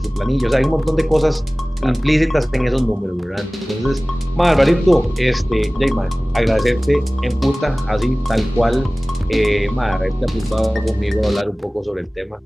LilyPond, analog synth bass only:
\new Staff \with { instrumentName = "Analog synth bass" } { \clef bass \time 4/4 \key f \minor \tempo 4 = 126 f,,1~ | f,,2 r2 | f,,2~ f,,8 f,,4 aes,,8 | f,,2 c,4. r8 |
f,,2~ f,,8 f,,4 aes,,8 | f,,2 c,4. r8 | }